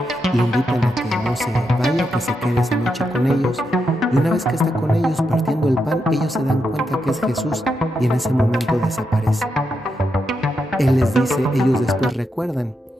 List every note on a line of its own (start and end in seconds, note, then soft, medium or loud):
0.10 0.20 D4 medium
0.24 0.31 F#3 loud
0.39 0.49 F#3 medium
0.53 0.60 B3 medium
0.68 0.78 B2 medium
0.83 0.89 B2 loud
0.97 1.07 D4 loud
1.11 1.18 F#3 loud
1.26 1.36 F#3 medium
1.40 1.47 B3 medium
1.55 1.65 B2 medium
1.70 1.76 B2 loud
1.84 1.94 D4 loud
1.99 2.06 F#3 loud
2.13 2.23 F#3 medium
2.28 2.35 B3 medium
2.42 2.53 B2 medium
2.57 2.64 B2 loud
2.71 2.82 D4 loud
2.86 2.93 F#3 medium
3.01 3.11 F#3 medium
3.15 3.22 B3 medium
3.30 3.40 B2 medium
3.44 3.51 B2 loud
3.59 3.69 D4 medium
3.73 3.80 F#3 loud
3.88 3.92 E3 medium
4.02 4.09 B3 loud
4.17 4.24 B2 medium
4.31 4.36 A3 medium
4.46 4.50 B2 medium
4.60 4.71 E3 loud
4.75 4.85 A2 medium
4.89 4.97 A2 loud
5.04 5.15 C4 loud
5.19 5.26 E3 medium
5.33 5.44 E3 medium
5.48 5.55 A3 medium
5.62 5.73 A2 medium
5.77 5.84 A2 loud
5.92 6.02 C4 loud
6.06 6.13 E3 loud
6.21 6.31 E3 medium
6.35 6.42 A3 medium
6.50 6.60 A2 medium
6.64 6.71 A2 loud
6.79 6.89 C4 loud
6.93 7.01 E3 medium
7.08 7.19 E3 medium
7.23 7.30 A3 medium
7.37 7.48 A2 medium
7.52 7.59 A2 medium
7.66 7.77 C4 loud
7.81 7.88 E3 loud
7.96 8.06 E3 medium
8.10 8.17 A3 medium
8.25 8.35 A2 medium
8.39 8.46 A2 loud
8.54 8.64 C4 loud
8.68 8.75 E3 loud
8.83 8.93 E3 medium
8.98 9.05 A3 medium
9.12 9.23 A2 medium
9.27 9.34 A2 medium
9.41 9.52 B3 loud
9.56 9.63 D3 loud
9.71 9.81 D3 medium
9.85 9.92 G3 medium
10.00 10.10 G2 medium
10.14 10.21 G2 loud
10.29 10.39 B3 loud
10.43 10.50 D3 loud
10.58 10.68 D3 medium
10.73 10.79 G3 medium
10.87 10.97 G2 medium
11.02 11.08 G2 loud
11.16 11.26 B3 loud
11.30 11.37 D3 loud
11.45 11.55 D3 medium
11.59 11.67 G3 medium
11.74 11.84 G2 medium
11.88 11.96 G2 loud
12.03 12.10 B3 loud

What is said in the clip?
Lo invitan a que no se vaya, que se quede esa noche con ellos, y una vez que está con ellos partiendo el pan, ellos se dan cuenta que es Jesús y en ese momento desaparece. Él les dice, ellos después recuerdan